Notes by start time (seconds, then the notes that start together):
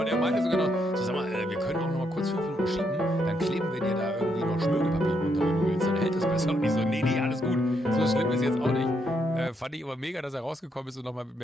Already playing: C#5
0.12 B3 D5
0.33 E5
0.52 F#3 D5
0.74 C#5
0.94 B4
1.14 A4
1.34 B4
1.56 C#5
1.74 E3 B4
2.17 G3
2.37 A4
2.59 F#3 B4
2.79 D5
2.99 E3 C#5
3.19 B4
3.40 F#3 A4
3.60 B4
3.81 G3 C#5
4.01 D5
4.21 F#3 A4
4.41 E3
4.61 D3 C#5
4.80 E3
5.01 F#3 B4
5.21 D3
5.41 E3 A4
5.61 F#3
5.80 G3 B4
6.01 F#3
6.22 E3 C#5
6.41 D3
6.62 A2 C5
7.03 C3
7.42 B2
7.85 A2 B4
7.93 C5
8.01 B4
8.08 C5
8.16 B4
8.25 B2
8.46 A4
8.65 C3 G4
8.86 F#4
9.06 E3 E4